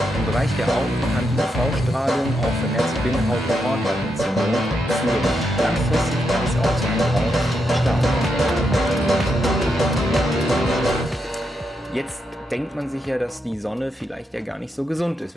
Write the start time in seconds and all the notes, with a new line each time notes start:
Already playing: G1 G2 D3 G3
0.13 E1 E2 B2 E3, kick
0.32 E1 E2 B2, kick, open hi-hat
0.50 G1 G2 D3 G3
0.66 B1 B2 F#3 B3, snare, open hi-hat, tambourine
1.02 A1 A2 E3 A3, kick, open hi-hat
1.20 E1 E2 B2
1.37 muted distorted electric guitar stroke, muted picked electric bass stroke, snare, open hi-hat, tambourine
1.55 E1 E2 B2 E3, kick
1.72 E1 E2 B2, kick, open hi-hat
1.91 muted distorted electric guitar stroke, muted picked electric bass stroke
2.07 snare, open hi-hat, tambourine
2.25 E1 E2 B2
2.43 D2 D3 A3 D4, kick, open hi-hat
2.60 D2 D3 A3
2.78 E2 E3 B3 E4, snare, open hi-hat, tambourine
2.96 D2 D3 A3 D4, kick
3.13 D2 D3 A3, kick, open hi-hat
3.31 E2 E3 B3 E4
3.48 A2 A3 E4 A4, snare, open hi-hat, tambourine
3.83 G2 G3 D4 G4, snare
4.01 D2 D3 A3
4.18 muted distorted electric guitar stroke, muted picked electric bass stroke, snare, tambourine
4.36 A2 A3 E4 A4, snare
4.52 snare
4.71 E2 E3 B3 E4, kick
4.88 D2 D3 A3 D4, snare, tambourine
5.06 C2 C3 G3 C4, snare
5.23 E1 E2 B2 E3, kick, snare, crash
5.40 G1 G2 D3 G3, ride
5.58 A1 A2 E3 A3, snare, ride
5.76 E1 E2 B2, kick, ride
5.93 E1 E2 B2 E3, kick, snare, ride
6.11 ride
6.28 B1 B2 F#3 B3, snare, ride
6.46 E1 E2 B2, kick, ride
6.64 E1 E2 B2, kick, snare, ride
6.81 A1 A2 E3 A3, ride
6.99 E1 E2 B2, snare, ride
7.16 E1 E2 B2 E3, kick, ride
7.34 kick, snare, ride
7.51 E1 E2 B2, ride
7.69 E1 E2 B2, snare, ride
7.86 E1 E2 B2, kick, ride
8.03 C2 C3 G3 C4, kick, snare, ride
8.14 tambourine
8.21 D2 D3 A3 D4, ride, tambourine
8.39 E2 E3 B3 E4, snare, ride, tambourine
8.49 tambourine
8.56 C2 C3 G3, kick, ride, tambourine
8.73 C2 C3 G3 C4, kick, snare, ride
8.91 ride
9.01 tambourine
9.08 G2 G3 D4 G4, snare, ride, tambourine
9.25 C2 C3 G3, kick, ride, tambourine
9.43 C2 C3 G3, kick, snare, ride, tambourine
9.52 tambourine
9.60 E2 E3 B3 E4, kick, ride, tambourine
9.78 C2 C3 G3, snare, ride, tambourine
9.89 tambourine
9.96 C2 C3 G3 C4, kick, ride, tambourine
10.13 D2 D3 A3 D4, kick, snare, ride, tambourine
10.24 tambourine
10.32 ride, tambourine
10.41 tambourine
10.48 C2 C3 G3 C4, snare, ride, tambourine
10.66 snare, tambourine
10.84 E1 E2 B2 E3, snare, open hi-hat, tambourine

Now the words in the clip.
Im Bereich der Augen kann die UV-Strahlung auch vermehrt zu Bindhaut- und Hornhautentzündungen führen. Langfristig kann es auch zu einem grauen Star kommen. Jetzt denkt man sich ja, dass die Sonne vielleicht ja gar nicht so gesund ist,